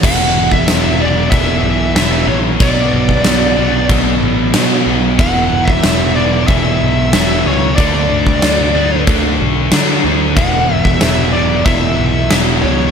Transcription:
<<
  \new Staff \with { instrumentName = "Lead electric guitar" } { \time 4/4 \key e \dorian \tempo 4 = 93 fis''8. e''8. d''8 e''4 e''8 cis''8 | d''2 r2 | fis''8. e''8. d''8 e''4 e''8 cis''8 | d''2 r2 |
fis''8. e''8. d''8 e''4 e''8 cis''8 | }
  \new Staff \with { instrumentName = "Distorted electric guitar" } { \clef bass \time 4/4 \key e \dorian <e, b, e>4 <e, b, e>8 <e, b, e>8 <e, b, e>4 <e, b, e>8 <e, b, e>8 | <b, fis b>4 <b, fis b>8 <b, fis b>8 <b, fis b>4 <b, fis b>8 <b, fis b>8 | <e, b, e>4 <e, b, e>8 <e, b, e>8 <e, b, e>4 <e, b, e>8 <e, b, e>8 | <d a d'>4 <d a d'>8 <d a d'>8 <d a d'>4 <d a d'>8 <d a d'>8 |
<e, b, e>4 <e, b, e>8 <e, b, e>8 <e, b, e>4 <e, b, e>8 <e, b, e>8 | }
  \new Staff \with { instrumentName = "Distorted electric guitar" } { \clef bass \time 4/4 \key e \dorian <e, b, e>4. <e, b, e>4. <e, b, e>4 | <b, fis b>4. <b, fis b>4. <b, fis b>4 | <e, b, e>4. <e, b, e>4. <e, b, e>4 | <d a d'>4. <d a d'>4. <d a d'>4 |
<e, b, e>4. <e, b, e>4. <e, b, e>4 | }
  \new Staff \with { instrumentName = "Overdriven electric guitar" } { \clef bass \time 4/4 \key e \dorian <e, b, e>4 <e, b, e>8 <e, b, e>8 <e, b, e>4 <e, b, e>8 <e, b, e>8 | <b, fis b>4 <b, fis b>8 <b, fis b>8 <b, fis b>4 <b, fis b>8 <b, fis b>8 | <e, b, e>4 <e, b, e>8 <e, b, e>8 <e, b, e>4 <e, b, e>8 <e, b, e>8 | <d a d'>4 <d a d'>8 <d a d'>8 <d a d'>4 <d a d'>8 <d a d'>8 |
<e, b, e>4 <e, b, e>8 <e, b, e>8 <e, b, e>4 <e, b, e>8 <e, b, e>8 | }
  \new Staff \with { instrumentName = "Picked electric bass" } { \clef bass \time 4/4 \key e \dorian e,,8 e,,8 e,,4 e,,8 b,,8 e,,8 ais,,8 | b,,8 b,,8 b,,8 b,,8 b,,8 a,,8 b,8 b,,8 | e,,8 e,,8 e,,4 e,,8 b,,8 e,,8 cis,8 | d,8 d,8 d,8 d,8 d,8 b,,8 d8 d,8 |
e,,8 e,,8 e,,4 e,,8 b,,8 e,,8 cis,8 | }
  \new DrumStaff \with { instrumentName = "Drums" } \drummode { \time 4/4 <cymc bd>8. bd16 <cymc sn>4 <cymc bd>4 <cymc sn>4 | <cymc bd>8. bd16 <cymc sn>4 <cymc bd>4 <cymc sn>4 | <cymc bd>8. bd16 <cymc sn>4 <cymc bd>4 <cymc sn>4 | <cymc bd>8. bd16 <cymc sn>4 <cymc bd>4 <cymc sn>4 |
<cymc bd>8. bd16 <cymc sn>4 <cymc bd>4 <cymc sn>4 | }
>>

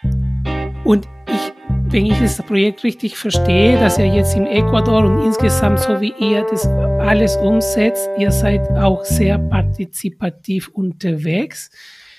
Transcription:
<<
  \new Staff \with { instrumentName = "Clean electric guitar" } { \time 4/4 \key c \dorian \tempo 4 = 73 r8 <g c' ees' g'>8 r8 <g c' ees' g'>8 r8 <g c' ees' g'>8 r4 | r8 <a c' f' a'>8 r2. | r1 | }
  \new Staff \with { instrumentName = "Bassoon" } { \time 4/4 \key c \dorian r1 | f8. g8. a4 c'8 c'8 a8 | g2.~ g8 r8 | }
  \new Staff \with { instrumentName = "Fingered electric bass" } { \clef bass \time 4/4 \key c \dorian c,4. r8 c,8 c,16 r4 r16 | f,,8. g,,16 f,,16 r16 a,,8 g,,16 r16 f,,16 f,,16 r4 | c,4. r8 c,8 c,16 r16 ees,8 g,,16 r16 | }
>>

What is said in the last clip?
Und ich, wenn ich das Projekt richtig verstehe, dass ihr jetzt im Ecuador und insgesamt so wie ihr das alles umsetzt, ihr seid auch sehr partizipativ unterwegs.